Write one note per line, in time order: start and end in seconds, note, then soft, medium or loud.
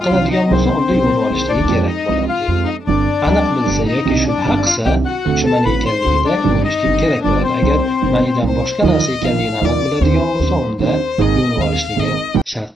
0.00 0.28 F4 medium
0.00 0.29 F5 medium
0.11 0.27 C2 soft
0.11 0.28 C2 soft
0.11 0.28 C3 soft
0.11 0.28 D#3 soft
0.11 0.28 C4 soft
0.11 0.28 D4 soft
0.11 0.28 G4 soft
0.30 0.48 D#4 medium
0.30 0.52 D#5 medium
0.49 0.67 C2 medium
0.49 0.67 C3 medium
0.49 0.67 D#3 medium
0.49 0.67 A#3 soft
0.49 1.44 C4 medium
0.49 0.67 C4 soft
0.49 0.67 G#4 medium
0.49 1.52 C5 medium
0.90 1.06 C2 soft
0.90 1.07 C2 soft
0.90 1.07 C3 soft
0.90 1.06 D#3 soft
0.90 1.07 A#3 soft
0.90 1.07 C4 soft
0.90 1.07 G#4 soft
1.30 1.46 C2 soft
1.30 1.46 C3 soft
1.30 1.46 D#3 soft
1.30 1.46 A#3 soft
1.30 1.46 C4 soft
1.30 1.46 G#4 soft
1.49 1.85 D4 medium
1.49 1.86 D5 medium
1.55 1.59 D2 soft
1.60 1.64 D#2 soft
1.60 1.65 D#2 soft
1.64 1.69 E2 medium
1.64 1.85 F3 medium
1.69 1.85 F2 medium
1.69 1.86 F2 medium
1.69 1.85 G#3 soft
1.69 1.85 C4 soft
1.69 1.85 G4 medium
1.88 2.25 D#4 medium
1.88 2.25 D#5 medium
2.08 2.25 C2 soft
2.08 2.25 C2 medium
2.08 2.25 C3 soft
2.08 2.25 F3 soft
2.08 2.25 G#3 soft
2.08 2.25 C4 soft
2.08 2.25 G4 soft
2.26 2.64 F4 medium
2.26 2.69 F5 medium
2.48 2.64 F2 soft
2.48 2.65 F2 soft
2.48 2.65 F3 soft
2.48 2.65 G#3 soft
2.48 2.65 C4 soft
2.48 2.66 G4 soft
2.65 2.74 D#4 medium
2.65 2.77 D#5 medium
2.83 3.04 G1 medium
2.83 3.81 D4 medium
2.83 3.82 D5 medium
2.88 3.05 G1 medium
2.88 3.05 G2 medium
2.88 3.05 D3 medium
2.88 3.04 G3 soft
2.88 3.04 C4 medium
2.88 3.05 G4 medium
3.26 3.43 D2 soft
3.26 3.44 D2 soft
3.26 3.44 D3 soft
3.26 3.44 G3 soft
3.26 3.44 C4 soft
3.26 3.44 G4 soft
3.66 3.83 G1 soft
3.66 3.84 G1 soft
3.66 3.83 G2 soft
3.66 3.83 D3 soft
3.66 3.83 G3 soft
3.66 3.83 B3 soft
3.66 3.83 G4 soft
3.87 4.24 D#4 medium
3.87 4.24 D#5 medium
4.05 4.23 C2 medium
4.05 4.23 C3 medium
4.05 4.23 D#3 medium
4.05 4.23 C4 soft
4.05 4.23 D4 medium
4.05 4.23 G4 medium
4.26 4.63 D4 medium
4.26 4.69 D5 medium
4.45 4.63 G1 soft
4.45 4.63 G2 soft
4.45 4.63 D#3 soft
4.45 4.63 C4 soft
4.45 4.63 D4 soft
4.45 4.63 G4 soft
4.67 4.76 F4 medium
4.67 4.75 F5 medium
4.85 5.03 C2 soft
4.85 5.03 C3 soft
4.85 5.03 D#3 soft
4.85 5.03 C4 soft
4.85 5.03 D4 soft
4.85 4.94 G4 medium
4.85 5.03 G4 soft
4.85 4.95 G5 medium
5.05 5.43 F#4 medium
5.05 5.43 F#5 medium
5.25 5.42 D2 medium
5.25 5.43 D2 medium
5.25 5.42 D3 medium
5.25 5.42 A3 medium
5.25 5.42 C4 medium
5.25 5.42 F#4 medium
5.44 5.63 A4 medium
5.44 5.64 A5 medium
5.64 5.82 A1 soft
5.64 5.82 A2 soft
5.64 5.82 D3 soft
5.64 5.82 A3 soft
5.64 5.83 C4 soft
5.64 5.83 F#4 soft
5.64 5.83 B4 medium
5.64 5.84 B5 medium
5.86 6.23 C5 medium
5.86 6.27 C6 medium
6.05 6.22 D2 soft
6.05 6.22 D3 soft
6.05 6.22 A3 soft
6.05 6.22 C4 soft
6.05 6.22 F#4 soft
6.26 6.62 D4 medium
6.26 6.62 D5 medium
6.44 6.61 G1 medium
6.44 6.61 G2 medium
6.44 6.61 D#3 medium
6.44 6.61 G3 soft
6.44 6.61 C4 soft
6.44 6.61 G4 medium
6.64 7.19 D#4 medium
6.64 7.20 D#5 medium
6.84 7.01 G1 soft
6.84 7.01 G1 medium
6.84 7.01 G2 soft
6.84 7.01 D#3 soft
6.84 7.01 G3 soft
6.84 7.01 C4 soft
6.84 7.01 G4 soft
7.21 7.40 G1 soft
7.21 7.41 G1 soft
7.21 7.41 G2 soft
7.21 7.41 D3 soft
7.21 7.41 G3 soft
7.21 7.41 B3 soft
7.21 7.41 D4 medium
7.21 7.41 F4 soft
7.21 7.43 D5 medium
7.43 8.38 C4 medium
7.43 8.39 C5 medium
7.62 7.79 C2 medium
7.62 7.80 C3 medium
7.62 7.79 G3 medium
7.62 7.80 A#3 soft
7.62 7.80 D#4 medium
8.02 8.19 G1 soft
8.02 8.19 G2 soft
8.02 8.19 C3 soft
8.02 8.19 G3 soft
8.02 8.19 A#3 soft
8.02 8.19 D#4 soft
8.42 8.59 C2 soft
8.42 8.59 C3 soft
8.42 8.59 G3 soft
8.42 8.59 A#3 soft
8.42 8.59 D#4 soft
8.42 8.81 C5 medium
8.82 8.99 D#2 medium
8.82 8.99 D#3 medium
8.82 8.99 F3 medium
8.82 8.99 A#3 medium
8.82 8.99 F4 medium
8.86 9.26 D#5 medium
9.21 9.39 A#1 soft
9.21 9.39 A#1 medium
9.21 9.38 A#2 soft
9.21 9.38 D#3 soft
9.21 9.38 F3 soft
9.21 9.39 A#3 soft
9.21 9.39 F4 soft
9.21 9.67 F5 medium
9.61 9.78 D#2 medium
9.61 9.78 D#2 soft
9.61 9.78 D#3 soft
9.61 9.78 F3 soft
9.61 9.79 A#3 soft
9.61 9.79 F4 soft
9.61 10.05 D5 medium
10.01 10.18 D#2 medium
10.01 10.18 D#3 medium
10.01 10.18 C4 medium
10.01 10.18 D4 medium
10.01 10.18 G4 medium
10.01 10.61 C5 medium
10.40 10.57 D#2 soft
10.40 10.57 D#2 medium
10.40 10.57 D#3 soft
10.40 10.57 C4 soft
10.40 10.57 D4 soft
10.40 10.57 G4 soft
10.79 10.96 D#2 medium
10.79 10.96 D#3 soft
10.79 10.96 C4 soft
10.79 10.97 D4 soft
10.79 10.97 G4 soft
10.79 11.23 C5 medium
11.18 11.35 G#1 medium
11.18 11.35 G#2 medium
11.18 11.35 D#3 medium
11.18 11.35 A#3 medium
11.18 11.35 C4 medium
11.18 11.36 G#4 medium
11.18 11.62 D#5 medium
11.56 11.74 D#1 medium
11.56 11.74 D#2 soft
11.56 11.74 D#2 medium
11.56 11.74 D#3 soft
11.56 11.74 A#3 soft
11.56 11.74 C4 soft
11.56 11.74 G#4 soft
11.61 12.01 F5 medium
11.95 12.13 G#1 medium
11.95 12.14 G#1 medium
11.95 12.13 G#2 medium
11.95 12.13 D#3 soft
11.95 12.13 A#3 soft
11.95 12.13 C4 soft
11.95 12.14 G#4 soft
11.99 12.37 D#5 medium
12.34 12.42 A#1 medium
12.34 12.42 A#2 medium
12.34 12.42 D#3 medium
12.34 12.42 G3 medium
12.34 12.42 A#3 medium
12.34 12.42 G4 medium
12.34 12.42 G5 medium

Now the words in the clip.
qiladigan bo'lsa unda yuvinib olishligi kerak bo'ladi deydi. Aniq bilsa yoki shubha qilsa o'sha mani ekanligida yuvinishlik kerak bo'ladi. Agar manidan boshqa narsa ekanligini aniq biladigan bo'lsa unda yuvinib olishligi shart